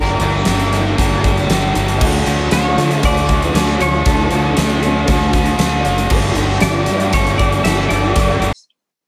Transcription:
Already playing: G1 G2 D3 G3 A#3 D4 G4 A#4
0.20 G1 G3 A#3 D4 G4, closed hi-hat
0.45 G1 G3 A#3 D4 G4, snare, closed hi-hat
0.59 closed hi-hat
0.73 snare, closed hi-hat
0.97 G1 G2 D3 G3 A#3 D4 G4, kick, closed hi-hat
1.24 G3 A#3 D4 G4, kick, closed hi-hat
1.37 closed hi-hat
1.49 G1 G3 A#3 D4 G4, snare, closed hi-hat
1.75 G1 G3 A#3 D4 G4, closed hi-hat
1.88 closed hi-hat
2.01 D2 D3 F#3 A3 D4 F#4, kick, crash
2.26 D2 A3 D4 F#4, closed hi-hat
2.51 D2 F#3 A3 D4 F#4 C#5, snare, closed hi-hat
2.77 D3, snare, closed hi-hat
2.91 closed hi-hat
3.03 D2 D3 F#3 A3 D4 F#4 D5, kick, closed hi-hat
3.17 closed hi-hat
3.29 A3 D4 F#4, kick, closed hi-hat
3.42 closed hi-hat
3.54 D2 F#3 A3 D4 F#4, snare, closed hi-hat
3.80 D2 A3 D4 F#4 C#5, closed hi-hat
4.05 D2 D3 F#3 A3 D4 F#4 A4, kick, closed hi-hat
4.31 D2 A3 D4 F#4, closed hi-hat
4.57 D2 F#3 A3 D4 F#4, snare, closed hi-hat
4.70 closed hi-hat
4.83 closed hi-hat
5.08 D2 D3 F#3 A3 D4 F#4, kick, closed hi-hat
5.33 A3 D4 F#4, kick, closed hi-hat
5.46 closed hi-hat
5.58 D2 F#3 A3 D4 F#4, snare, closed hi-hat
5.84 F#1 A3 D4 F#4, closed hi-hat
5.98 closed hi-hat
6.10 G1 G2 D3 G3 A#3 D4 G4, kick, crash
6.35 G1 G3 A#3 D4 G4, closed hi-hat
6.61 G1 G3 A#3 D4 G4 D5, snare, closed hi-hat
6.86 G2, closed hi-hat
7.00 closed hi-hat
7.12 G1 G2 D3 G3 A#3 D4 G4 C#5, kick, closed hi-hat
7.27 closed hi-hat
7.38 G3 A#3 D4 G4 D5, kick, closed hi-hat
7.52 closed hi-hat
7.63 G1 G3 A#3 D4 G4 E5, snare, closed hi-hat
7.89 G1 G3 A#3 D4 G4 D5, closed hi-hat
8.15 G1 G2 D3 G3 A#3 D4 G4, kick, closed hi-hat
8.39 G1 G3 A#3 D4 G4, closed hi-hat

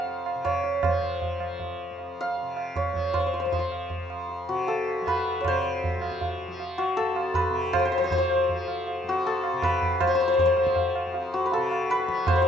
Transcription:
Already playing: F2 C3 F3 C5 F5
0.07 tabla tin
0.26 tabla na
0.35 C3
0.45 C#5, tabla na, tabla ge
0.64 tabla te
0.83 C5, tabla na, tabla ge
0.88 F3
1.22 tabla tin, tabla ge
1.39 F3, tabla na
1.60 tabla tin, tabla ge
1.90 F2
1.99 tabla tin
2.21 F5
2.37 tabla tin
2.42 C3
2.57 tabla na
2.76 C#5, tabla na, tabla ge
2.93 F3, tabla ge
3.14 C5, tabla na, tabla ge
3.20 C5
3.26 C5
3.34 C5
3.40 C5
3.45 F3 C5
3.52 C5, tabla tin, tabla ge
3.59 C5
3.72 tabla na
3.90 tabla tin, tabla ge
3.97 F2
4.10 tabla na
4.29 tabla tin
4.49 C3 F#4
4.67 A4, tabla tin
4.87 tabla na
5.01 F3
5.07 B4, tabla na, tabla ge
5.41 C#5, tabla na, tabla ge
5.46 C3 C5
5.84 tabla tin, tabla ge
5.96 F3
6.02 tabla na
6.12 tabla ke
6.21 tabla tin, tabla ge
6.48 F3
6.60 tabla tin
6.78 F#4, tabla na
6.97 F2 A4, tabla tin
7.16 tabla na
7.34 B4, tabla na, tabla ge
7.50 C3
7.73 C5, tabla na, tabla ge
7.79 C5
7.85 C5
7.92 C5
7.98 F3 C5
8.04 C5
8.11 C5, tabla tin, tabla ge
8.18 C5
8.30 tabla na
8.49 F3, tabla tin, tabla ge
8.68 tabla na
8.87 tabla tin
9.03 F2
9.09 F#4
9.25 A4, tabla tin
9.44 tabla na
9.53 C3
9.62 B4, tabla na, tabla ge
9.82 tabla ge
10.01 F3 C5, tabla na, tabla ge
10.07 C5
10.15 C5
10.21 C5
10.28 C5
10.34 C5
10.38 C5, tabla tin, tabla ge
10.46 C5
10.57 F3, tabla na
10.67 tabla ke
10.76 tabla tin, tabla ge
10.96 tabla na
11.06 F2
11.14 tabla tin
11.34 F#4
11.46 B4
11.52 A4, tabla tin
11.57 C3
11.71 tabla na
11.90 B4, tabla te
12.00 tabla te
12.08 F3, tabla ke
12.18 tabla te
12.27 C5, tabla na, tabla ge
12.35 C5
12.42 C5

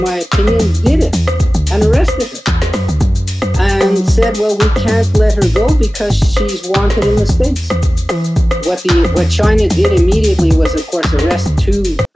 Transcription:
0.06 open hi-hat, shaker
0.21 shaker
0.33 kick, clap, shaker
0.47 E2, cross-stick, shaker
0.59 E2, open hi-hat, shaker
0.74 shaker
0.86 E2, kick, shaker
1.01 shaker
1.13 E2, open hi-hat, shaker
1.28 cross-stick, shaker
1.40 kick, shaker
1.54 D2, shaker
1.67 open hi-hat, shaker
1.81 D2, shaker
1.93 kick, shaker
2.08 cross-stick, shaker
2.20 open hi-hat, shaker
2.35 shaker
2.47 E2, kick, clap, shaker
2.62 snare, shaker
2.74 F#2, cross-stick, snare, open hi-hat, shaker
2.88 D2, shaker
3.01 F#2, kick, shaker
3.15 shaker
3.28 open hi-hat, shaker
3.42 F#2, cross-stick, shaker
3.54 kick, shaker
3.69 shaker
3.81 F#3, cross-stick, open hi-hat, shaker
3.96 shaker
4.08 kick, shaker
4.22 cross-stick, shaker
4.35 open hi-hat, shaker
4.49 shaker
4.61 kick, clap, shaker
4.76 F#2, cross-stick, shaker
4.88 F#2, open hi-hat, shaker
5.03 shaker
5.15 A1, kick, shaker
5.30 shaker
5.42 A1, open hi-hat, shaker
5.56 cross-stick, shaker
5.68 kick, shaker
5.83 G1, shaker
5.95 open hi-hat, shaker
6.10 G1, shaker
6.22 kick, shaker
6.37 cross-stick, shaker
6.49 open hi-hat, shaker
6.63 shaker
6.75 A1, kick, clap, shaker
6.90 snare, shaker
7.02 B1, cross-stick, snare, open hi-hat, shaker
7.17 G1, shaker
7.29 E2, kick, shaker
7.44 shaker
7.56 open hi-hat, shaker
7.70 E2, cross-stick, shaker
7.83 kick, shaker
7.97 shaker
8.09 E3, cross-stick, open hi-hat, shaker
8.24 shaker
8.36 kick, shaker
8.51 cross-stick, shaker
8.63 open hi-hat, shaker
8.78 shaker
8.90 kick, clap, shaker
9.04 E2, cross-stick, shaker
9.16 E2, open hi-hat, shaker
9.31 shaker
9.43 E2, kick, shaker
9.58 shaker
9.70 E2, open hi-hat, shaker
9.85 cross-stick, shaker
9.97 kick, shaker
10.12 D2, shaker
10.24 open hi-hat, shaker
10.39 D2, shaker
10.51 kick, shaker
10.65 cross-stick, shaker
10.77 open hi-hat, shaker
10.92 shaker
11.04 E2, kick, clap, shaker
11.19 snare, shaker
11.31 F#2, cross-stick, snare, open hi-hat, shaker
11.46 D2, shaker
11.58 F#1, kick, shaker
11.72 shaker
11.85 open hi-hat, shaker
11.99 F#1, cross-stick, shaker

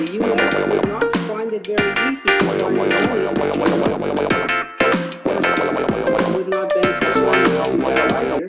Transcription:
0.07 closed hi-hat
0.20 G1
0.38 D4 F4 G4 A#4, closed hi-hat
0.51 G1, closed hi-hat
0.83 kick
1.01 A#4, cross-stick, closed hi-hat
1.15 snare, closed hi-hat
1.65 closed hi-hat
1.78 D4 F4 G4 A#4, kick, closed hi-hat
1.96 D4 F4 G4 A#4, closed hi-hat
2.28 D4 F4 G4 A#4, cross-stick, closed hi-hat
2.41 G1, snare, closed hi-hat
2.59 closed hi-hat
2.91 D4 F4 G4 A#4, closed hi-hat
2.93 closed hi-hat
2.97 closed hi-hat
3.00 closed hi-hat
3.02 closed hi-hat
3.04 kick, closed hi-hat
3.36 G1, kick
3.54 closed hi-hat
3.67 snare, closed hi-hat
3.86 kick, closed hi-hat
3.99 G1
4.17 cross-stick, closed hi-hat
4.30 F1 C4 E4 F4 A4, kick, closed hi-hat
4.49 C4 E4 F4 A4, closed hi-hat
4.80 C2 C4 E4 F4 A4 C5, closed hi-hat
4.93 snare, closed hi-hat
5.12 closed hi-hat
5.25 F1
5.44 C4 E4 F4 A4, closed hi-hat
5.57 F1, closed hi-hat
5.89 A1, kick
6.07 C5, cross-stick, closed hi-hat
6.20 C5, snare, closed hi-hat
6.52 D5
6.70 D5, closed hi-hat
6.83 C4 E4 F4 A4, kick, closed hi-hat
7.01 A1 C4 E4 F4 A4, closed hi-hat
7.15 C2 A4
7.33 C4 E4 F4 A4, cross-stick, closed hi-hat
7.46 snare, closed hi-hat
7.65 closed hi-hat
7.78 C2
7.96 C4 E4 F4 A4, closed hi-hat
8.09 kick, closed hi-hat

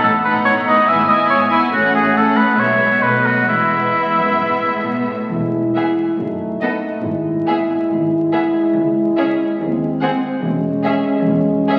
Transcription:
0.03 A1 A2 A4
0.25 B3 D#4 B4 F#5
0.45 A2 C#5
0.67 B3 D#4 D#5 F#5
0.88 G#1 G#2 B3 E4 E5 G#5
1.08 B3 E4 D#5 G#5
1.30 G#2 C#5
1.50 B3 E4 G#5
1.72 A1 A2 A3 C#4 F#4 F#5
1.95 G#4
2.15 A3 C#4 A4 F#5
2.37 B4
2.57 B1 B2 G#3 B3 C#5 E5
3.01 B1 B2 A3 B3 B4 D#5
3.26 F#4
3.47 E1 E2 G#3 B3 E4 E5
3.95 E2
4.18 F#2
4.41 G#2
4.64 A2
4.87 B2
5.10 A2
5.31 E1 E2 G#3 E4
5.75 B3 G#4 E5
6.18 F#1 F#2 A3 D#4
6.61 B3 A4 D#5
7.03 G#1 G#2 G#3 E4
7.47 B3 G#4 E5
7.90 G#1 G#2
8.32 B3 G#4 E5
8.74 C#2
9.17 C#4 G#4 E5
9.59 D#2 C4
10.01 C4 G#4 F#5
10.42 E1 E2 G#3 C#4
10.84 C#4 G#4 E5
11.26 E1 E2
11.68 C#4 G#4 E5

